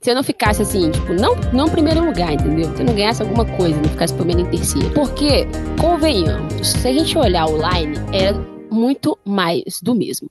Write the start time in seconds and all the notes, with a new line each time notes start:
0.45 F1 F3 G#3 C4 F4 G#4 C5 F5, kick, closed hi-hat, cabasa
0.58 C2 F4, closed hi-hat
0.70 F1 G#3, open hi-hat, cabasa
0.82 F1 F3 C5, closed hi-hat, cabasa
0.94 F1 F3, kick, snare, closed hi-hat, cabasa
1.06 G#3, closed hi-hat
1.18 F1 F3 D5, open hi-hat, cabasa
1.30 F1 F4, closed hi-hat, cabasa
1.42 F1 F3, kick, closed hi-hat, cabasa
1.54 F1 F4, closed hi-hat
1.66 F1 F3 G#3 C4 F4 G#4 F5, open hi-hat, cabasa
1.78 F1 F3, closed hi-hat, cabasa
1.90 F1 F3 F5, kick, snare, closed hi-hat, cabasa
2.03 G#3, closed hi-hat
2.15 F1 F3, open hi-hat, cabasa
2.27 F1 F4 F5, closed hi-hat, cabasa
2.39 C2 C3 D#3 G3 C4 D#4 G4 D5, kick, closed hi-hat, cabasa
2.51 G1 C4, closed hi-hat
2.63 C2 D#3, open hi-hat, cabasa
2.75 C2 C3, closed hi-hat, cabasa
2.87 C2 C3, kick, snare, closed hi-hat, cabasa
3.00 D#3 G4, closed hi-hat
3.12 C2 C3, open hi-hat, cabasa
3.24 C2 C4, closed hi-hat, cabasa
3.36 C2 C3, kick, closed hi-hat, cabasa
3.48 C2 C4, closed hi-hat
3.60 C2 D#3, open hi-hat, cabasa
3.72 C2 C3 C4 D#4 G4 D5, closed hi-hat, cabasa
3.84 C2 C3, kick, snare, closed hi-hat, cabasa
3.96 D#3, closed hi-hat
4.08 C2 C3, open hi-hat, cabasa
4.20 C2 C4, closed hi-hat, cabasa
4.32 D#1 D#3 A#3 D#4 G4 A#4 D#5, kick, closed hi-hat, cabasa
4.45 A#1 D#4, closed hi-hat
4.57 D#1 G3, open hi-hat, cabasa
4.69 D#1 D#3 A#4, closed hi-hat, cabasa
4.81 D#1 D#3, kick, snare, closed hi-hat, cabasa
4.93 G3, closed hi-hat
5.05 D#1 D#3 C5, open hi-hat, cabasa
5.17 D#1 D#4, closed hi-hat, cabasa
5.29 D#1 D#3, kick, closed hi-hat, cabasa
5.41 D#1 D#4, closed hi-hat
5.53 D#1 D#3 G3 A#3 D#4 G4 D#5, open hi-hat, cabasa
5.65 D#1 D#3, closed hi-hat, cabasa
5.78 D#1 D#5, kick, snare, closed hi-hat, cabasa
5.90 G3, closed hi-hat
6.02 D#1 D#3, open hi-hat, cabasa
6.14 D#1 D#4 D#5, closed hi-hat, cabasa
6.26 G#1 G#2 G#3 C4 D#4 G#4 D#5, kick, closed hi-hat, cabasa
6.38 D#2 G#4, closed hi-hat
6.50 G#1 C4, open hi-hat, cabasa
6.62 G#1 G#3, closed hi-hat, cabasa
6.74 G#1 G#3, kick, snare, closed hi-hat, cabasa
6.87 C4 G4, closed hi-hat
6.99 G#1 G#3, open hi-hat, cabasa
7.11 G#1 G#4, closed hi-hat, cabasa
7.23 G#1 G#3, kick, closed hi-hat, cabasa
7.35 G#1 G#4, closed hi-hat
7.47 D#1 C4, open hi-hat, cabasa
7.59 G#1 G#2 G#3 C4 D#4 G#4 D#5, closed hi-hat, cabasa
7.71 G#1 G#3, kick, snare, closed hi-hat, cabasa
7.83 C4, closed hi-hat
7.95 G#1 G#3, open hi-hat, cabasa
8.08 G#1 G#4, closed hi-hat, cabasa
8.19 D#1 D#3 G3 A#3 D#4 G4 D#5, snare, clap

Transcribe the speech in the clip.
Se eu não ficasse assim, tipo, não, não primeiro lugar, entendeu? Se eu não ganhasse alguma coisa, não ficasse pelo em terceiro. Porque convenhamos, se a gente olhar o line, era muito mais do mesmo.